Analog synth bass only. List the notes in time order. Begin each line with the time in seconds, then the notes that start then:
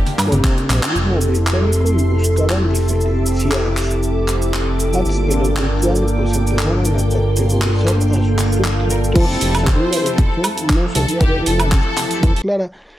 0.18 G2
0.32 G1
0.69 A#1
0.95 F1
5.05 G1
9.16 F1
9.42 F1
10.18 F1
10.95 C2
11.21 F1
11.47 F1
12.23 F1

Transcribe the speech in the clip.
colonialismo británico y buscaban diferenciarse. Antes que los británicos empezaran a categorizar a sus súbditos según la religión, no solía haber una distinción clara.